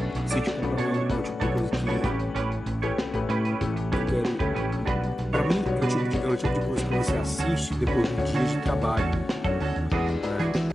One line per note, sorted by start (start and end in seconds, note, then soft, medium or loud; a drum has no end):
0.00 0.27 A3 medium
0.00 0.27 C#4 medium
0.00 0.27 D4 medium
0.00 0.27 F#4 medium
0.00 0.27 B4 medium
0.00 muted clean electric guitar stroke soft
0.15 0.39 B1 medium
0.15 muted clean electric guitar stroke soft
0.15 snare soft
0.15 closed hi-hat medium
0.31 0.60 A3 medium
0.31 0.60 C#4 medium
0.31 0.60 D4 medium
0.31 0.45 D4 soft
0.31 0.60 F#4 medium
0.31 0.46 A4 medium
0.31 0.46 D5 medium
0.31 0.60 D5 medium
0.31 closed hi-hat soft
0.47 muted clean electric guitar stroke soft
0.47 snare loud
0.62 0.74 B1 medium
0.62 1.06 A3 medium
0.62 1.06 C#4 medium
0.62 1.06 D4 medium
0.62 1.06 F#4 medium
0.62 1.06 B4 medium
0.62 muted clean electric guitar stroke soft
0.62 closed hi-hat medium
0.77 1.14 B2 medium
0.77 0.94 D4 medium
0.77 0.93 A4 medium
0.77 0.92 C#5 medium
0.77 snare soft
0.77 closed hi-hat medium
0.93 1.10 D4 soft
0.93 1.09 A4 medium
0.93 1.09 C#5 medium
0.93 closed hi-hat soft
1.09 1.38 A3 medium
1.09 1.38 C#4 medium
1.09 1.39 D4 medium
1.09 1.39 F#4 medium
1.09 1.39 B4 medium
1.09 kick medium
1.09 closed hi-hat medium
1.24 muted clean electric guitar stroke soft
1.24 closed hi-hat soft
1.40 1.65 B1 medium
1.40 1.84 A3 medium
1.40 1.84 C#4 medium
1.40 1.60 D4 medium
1.40 1.84 D4 medium
1.40 1.84 F#4 medium
1.40 1.56 A4 medium
1.40 1.84 B4 medium
1.40 1.54 C#5 medium
1.40 kick medium
1.40 closed hi-hat medium
1.56 muted clean electric guitar stroke soft
1.56 closed hi-hat soft
1.71 1.96 B1 medium
1.71 muted clean electric guitar stroke soft
1.71 snare medium
1.87 2.02 A3 medium
1.87 2.04 C#4 medium
1.87 2.04 D4 medium
1.87 2.03 D4 soft
1.87 2.04 F#4 medium
1.87 2.03 A4 medium
1.87 2.03 B4 medium
1.87 2.03 C#5 medium
1.87 snare soft
1.87 closed hi-hat soft
2.03 2.28 A1 loud
2.03 2.75 A3 medium
2.03 2.11 B3 medium
2.03 2.23 C#4 medium
2.03 2.76 E4 medium
2.03 2.19 G4 medium
2.03 2.76 G4 medium
2.03 2.76 B4 medium
2.03 2.18 B4 medium
2.03 kick medium
2.03 closed hi-hat medium
2.10 2.79 C#4 medium
2.19 muted clean electric guitar stroke soft
2.19 closed hi-hat soft
2.35 2.59 A1 medium
2.35 2.54 C#4 medium
2.35 2.51 G4 medium
2.35 2.50 B4 medium
2.35 closed hi-hat medium
2.51 muted clean electric guitar stroke soft
2.51 closed hi-hat soft
2.66 2.90 A1 medium
2.66 muted clean electric guitar stroke soft
2.66 closed hi-hat medium
2.82 3.11 A3 medium
2.82 3.11 C#4 medium
2.82 2.97 C#4 soft
2.82 3.12 E4 medium
2.82 3.12 G4 medium
2.82 2.97 G4 medium
2.82 3.12 B4 medium
2.82 2.97 C#5 medium
2.82 closed hi-hat soft
2.98 muted clean electric guitar stroke soft
2.98 snare loud
3.14 3.26 A1 medium
3.14 3.57 A3 medium
3.14 3.57 C#4 medium
3.14 3.58 E4 medium
3.14 3.57 G4 medium
3.14 3.58 B4 medium
3.14 muted clean electric guitar stroke soft
3.14 closed hi-hat medium
3.29 3.53 A2 medium
3.29 3.46 C#4 medium
3.29 3.45 G4 medium
3.29 3.44 B4 loud
3.29 closed hi-hat medium
3.45 3.61 C#4 soft
3.45 3.61 G4 medium
3.45 3.60 B4 medium
3.45 closed hi-hat soft
3.60 3.93 A1 medium
3.60 3.90 A3 medium
3.60 3.90 C#4 medium
3.60 3.90 E4 medium
3.60 3.90 G4 medium
3.60 3.90 A4 medium
3.60 kick medium
3.60 closed hi-hat medium
3.76 muted clean electric guitar stroke soft
3.76 closed hi-hat soft
3.92 4.17 B1 medium
3.92 4.36 A3 medium
3.92 4.12 C#4 medium
3.92 4.36 C#4 medium
3.92 4.36 E4 medium
3.92 4.36 G4 medium
3.92 4.08 G4 medium
3.92 4.36 B4 medium
3.92 4.06 B4 medium
3.92 kick medium
3.92 closed hi-hat medium
4.07 muted clean electric guitar stroke soft
4.07 kick medium
4.07 closed hi-hat soft
4.24 muted clean electric guitar stroke soft
4.24 snare loud
4.39 4.52 D2 medium
4.39 4.83 A3 medium
4.39 4.83 C#4 medium
4.39 4.53 C#4 soft
4.39 4.83 E4 medium
4.39 4.54 G4 medium
4.39 4.83 G4 medium
4.39 4.84 A4 medium
4.39 4.55 B4 medium
4.39 kick medium
4.39 closed hi-hat soft
4.54 4.72 A1 medium
4.54 4.74 C#4 medium
4.54 4.71 G4 medium
4.54 4.69 B4 medium
4.54 closed hi-hat medium
4.70 4.84 A#1 medium
4.70 muted clean electric guitar stroke soft
4.70 closed hi-hat soft
4.85 5.11 B1 loud
4.85 5.30 G3 medium
4.85 5.30 B3 medium
4.85 5.06 D4 medium
4.85 5.30 D4 medium
4.85 5.02 F#4 medium
4.85 5.31 F#4 medium
4.85 5.01 B4 medium
4.85 5.31 B4 medium
4.85 kick medium
4.85 closed hi-hat medium
5.02 muted clean electric guitar stroke soft
5.02 closed hi-hat soft
5.18 5.43 B1 medium
5.18 muted clean electric guitar stroke soft
5.18 snare soft
5.18 closed hi-hat medium
5.33 5.63 G3 medium
5.33 5.63 B3 medium
5.33 5.63 D4 medium
5.33 5.48 D4 soft
5.33 5.49 F#4 medium
5.33 5.64 F#4 medium
5.33 5.64 B4 medium
5.33 5.49 C#5 medium
5.33 closed hi-hat soft
5.50 muted clean electric guitar stroke soft
5.50 snare loud
5.66 5.78 B1 medium
5.66 6.09 G3 medium
5.66 6.09 B3 medium
5.66 6.10 D4 medium
5.66 6.10 F#4 medium
5.66 6.10 C#5 medium
5.66 muted clean electric guitar stroke soft
5.66 closed hi-hat medium
5.82 6.18 B2 medium
5.82 5.98 D4 medium
5.82 5.97 F#4 medium
5.82 5.96 B4 medium
5.82 closed hi-hat medium
5.97 6.13 D4 soft
5.97 6.13 F#4 medium
5.97 6.12 B4 medium
5.97 closed hi-hat soft
6.13 6.42 G3 medium
6.13 6.42 B3 medium
6.13 6.42 D4 medium
6.13 6.42 F#4 medium
6.13 6.43 C#5 medium
6.13 kick medium
6.13 closed hi-hat medium
6.28 muted clean electric guitar stroke soft
6.28 closed hi-hat soft
6.44 6.69 B1 medium
6.44 6.88 G3 medium
6.44 6.88 B3 medium
6.44 6.63 D4 medium
6.44 6.88 D4 medium
6.44 6.60 F#4 medium
6.44 6.88 F#4 medium
6.44 6.88 B4 medium
6.44 6.59 B4 medium
6.44 kick medium
6.44 closed hi-hat medium
6.60 muted clean electric guitar stroke soft
6.60 closed hi-hat soft
6.75 7.00 B1 medium
6.75 muted clean electric guitar stroke soft
6.75 snare loud
6.91 7.07 G3 medium
6.91 7.08 B3 medium
6.91 7.07 D4 medium
6.91 7.06 D4 soft
6.91 7.07 F#4 medium
6.91 7.07 B4 medium
6.91 7.08 B4 medium
6.91 closed hi-hat soft
7.07 7.32 D2 loud
7.07 7.79 A3 medium
7.07 7.26 C#4 medium
7.07 7.79 C#4 medium
7.07 7.80 D4 medium
7.07 7.23 F#4 medium
7.07 7.80 F#4 medium
7.07 7.22 A4 medium
7.07 7.80 C#5 medium
7.07 kick medium
7.07 closed hi-hat medium
7.23 muted clean electric guitar stroke soft
7.23 closed hi-hat soft
7.39 7.63 D2 loud
7.39 7.58 C#4 medium
7.39 7.55 F#4 medium
7.39 7.54 A4 medium
7.39 closed hi-hat medium
7.55 muted clean electric guitar stroke soft
7.55 closed hi-hat soft
7.70 7.94 D2 medium
7.70 muted clean electric guitar stroke soft
7.70 closed hi-hat medium
7.86 8.15 A3 medium
7.86 8.15 C#4 medium
7.86 8.01 C#4 soft
7.86 8.15 D4 medium
7.86 8.16 F#4 medium
7.86 8.02 F#4 medium
7.86 8.02 B4 medium
7.86 8.16 C#5 medium
7.86 kick medium
7.86 closed hi-hat soft
8.03 muted clean electric guitar stroke soft
8.03 snare loud
8.17 8.30 D2 medium
8.17 8.61 A3 medium
8.17 8.61 C#4 medium
8.17 8.61 D4 medium
8.17 8.61 F#4 medium
8.17 8.61 C#5 medium
8.17 muted clean electric guitar stroke soft
8.17 closed hi-hat medium
8.34 8.58 D3 medium
8.34 8.50 C#4 medium
8.34 8.50 F#4 medium
8.34 8.49 A4 medium
8.34 snare soft
8.34 open hi-hat medium
8.50 8.66 C#4 soft
8.50 8.65 F#4 medium
8.50 8.65 A4 medium
8.50 closed hi-hat soft
8.65 8.89 D2 medium
8.65 8.94 A3 medium
8.65 8.94 C#4 medium
8.65 8.94 D4 medium
8.65 8.95 F#4 medium
8.65 8.95 C#5 medium
8.65 kick medium
8.65 closed hi-hat medium
8.82 muted clean electric guitar stroke soft
8.82 closed hi-hat soft
8.96 9.21 E2 medium
8.96 9.40 A3 medium
8.96 9.40 C#4 medium
8.96 9.16 C#4 medium
8.96 9.40 D4 medium
8.96 9.40 F#4 medium
8.96 9.13 F#4 medium
8.96 9.12 A4 medium
8.96 9.40 C#5 medium
8.96 kick medium
8.96 closed hi-hat medium
9.12 muted clean electric guitar stroke soft
9.12 kick medium
9.12 closed hi-hat soft
9.29 muted clean electric guitar stroke soft
9.29 snare loud
9.43 9.56 F#2 medium
9.43 9.87 A3 medium
9.43 9.87 C#4 medium
9.43 9.59 C#4 soft
9.43 9.87 D4 medium
9.43 9.87 F#4 medium
9.43 9.60 F#4 medium
9.43 9.59 A4 medium
9.43 9.87 C#5 medium
9.43 kick loud
9.43 closed hi-hat soft
9.60 9.72 D2 medium
9.60 9.79 C#4 medium
9.60 9.76 F#4 medium
9.60 9.75 A4 medium
9.60 open hi-hat medium
9.76 9.88 D#2 medium
9.76 muted clean electric guitar stroke soft
9.76 closed hi-hat soft
9.90 10.15 E2 loud
9.90 10.20 G#3 medium
9.90 10.11 D4 medium
9.90 10.20 D4 medium
9.90 10.20 E4 medium
9.90 10.20 F#4 medium
9.90 10.08 F#4 medium
9.90 10.07 G#4 medium
9.90 10.21 B4 medium
9.90 kick loud
9.90 crash medium
9.90 tambourine soft
10.06 muted clean electric guitar stroke soft
10.06 closed hi-hat soft
10.06 tambourine soft
10.22 10.66 G#3 medium
10.22 10.66 D4 medium
10.22 10.66 E4 medium
10.22 10.66 F#4 medium
10.22 10.66 B4 medium
10.22 muted clean electric guitar stroke soft
10.22 snare soft
10.22 closed hi-hat medium
10.22 tambourine soft
10.39 10.51 E3 medium
10.39 10.55 D4 medium
10.39 10.55 F#4 medium
10.39 10.54 G#4 medium
10.39 closed hi-hat soft
10.39 tambourine soft
10.54 10.72 E3 medium
10.54 snare loud
10.54 tambourine medium